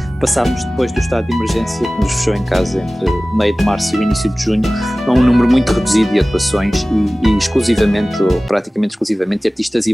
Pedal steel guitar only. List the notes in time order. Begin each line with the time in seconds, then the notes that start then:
Already playing: D#4 F#4 B4
1.49 G#4 B4 D#5
1.70 E5
5.15 G#4 B4 E5
5.37 F#4 D#5
7.25 F#4 B4 E5
7.50 G#4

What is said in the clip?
Passámos depois do estado de emergência que nos fechou em casa entre meio de março e o início de junho a um número muito reduzido de atuações e, e, exclusivamente, ou praticamente exclusivamente, artistas e